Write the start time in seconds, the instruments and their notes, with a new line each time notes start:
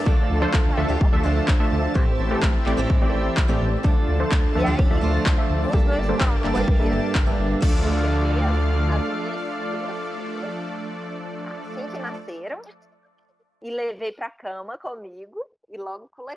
Already playing: analog synth pad D5 A5
0.05 detuned saw bass D2, steel-string acoustic guitar D3 A3 D4 F4 A4, supersaw synth F3 A3 D4 A4 D5, analog synth pad F4 A4, kick
0.30 detuned saw bass D2
0.42 supersaw synth F3 A3 D4 A4 C5
0.54 detuned saw bass D2, kick, clap
0.77 detuned saw bass D2, supersaw synth F3 A3 D4 A4 E5
0.88 detuned saw bass D2, steel-string acoustic guitar D3 A3 D4 F4 G4
1.01 detuned saw bass D1, kick
1.13 detuned saw bass D2, supersaw synth F3 A3 D4 A4 E5
1.23 detuned saw bass D2, steel-string acoustic guitar D3 A3 D4 F4 C5
1.48 detuned saw bass D2, kick, clap
1.60 supersaw synth F3 A3 D4 A4 E5
1.72 detuned saw bass D2
1.94 detuned saw bass A1, steel-string acoustic guitar A2 A3 C4 E4 G4, supersaw synth E3 A3 C4 G4 C5, analog synth pad G4 C5 E5, kick
2.19 detuned saw bass A1
2.31 supersaw synth E3 A3 C4 G4 A4
2.43 detuned saw bass A1, kick, clap
2.66 detuned saw bass A1, supersaw synth E3 A3 C4 G4 D5, clap
2.77 detuned saw bass A1, steel-string acoustic guitar A2 A3 C4 E4 G4
2.90 detuned saw bass A2, kick
3.02 detuned saw bass A1, supersaw synth E3 A3 C4 G4 D5
3.14 detuned saw bass A1
3.37 detuned saw bass A1, kick, clap
3.48 steel-string acoustic guitar A2 A3 C4 E4 G4, supersaw synth E3 A3 C4 G4 D5
3.61 detuned saw bass A1
3.83 detuned saw bass D2, steel-string acoustic guitar D3 A3 D4 F4 A4, supersaw synth F3 A3 D4 A4 D5, analog synth pad F4 A4 D5 A5, kick
4.08 detuned saw bass D2
4.20 supersaw synth F3 A3 D4 A4 C5
4.32 detuned saw bass D2, kick, clap
4.55 detuned saw bass D2, supersaw synth F3 A3 D4 A4 E5
4.66 detuned saw bass D2, steel-string acoustic guitar D3 A3 D4 F4 G4
4.79 detuned saw bass D1, kick
4.91 detuned saw bass D2, supersaw synth F3 A3 D4 A4 E5
5.01 detuned saw bass D2, steel-string acoustic guitar D3 A3 D4 F4 C5
5.26 detuned saw bass D2, kick, clap
5.38 supersaw synth F3 A3 D4 A4 E5
5.50 detuned saw bass D2
5.72 detuned saw bass G1, steel-string acoustic guitar G2 A#3 D4 G4 A4, supersaw synth G3 A#3 D4 A4 D5, analog synth pad A#3 G4 A5, kick
5.97 detuned saw bass G1
6.09 supersaw synth G3 A#3 D4 A4 C5
6.21 detuned saw bass G1, kick, clap
6.44 detuned saw bass G1, supersaw synth G3 A#3 D4 A4 E5, clap
6.55 detuned saw bass G1, steel-string acoustic guitar G2 A#3 D4 G4 A4
6.68 detuned saw bass G1, kick
6.80 detuned saw bass G1, supersaw synth G3 A#3 D4 A4 E5
6.92 detuned saw bass G1
7.15 detuned saw bass G1, kick, clap
7.26 steel-string acoustic guitar G2 A#3 D4 G4, supersaw synth G3 A#3 D4 A4 E5
7.39 detuned saw bass G1
7.61 detuned saw bass D2, supersaw synth F3 A3 D4 A4 D5, steel-string acoustic guitar A3 D4 F4 A4, analog synth pad A3 D4 F4 D5 F5, kick, crash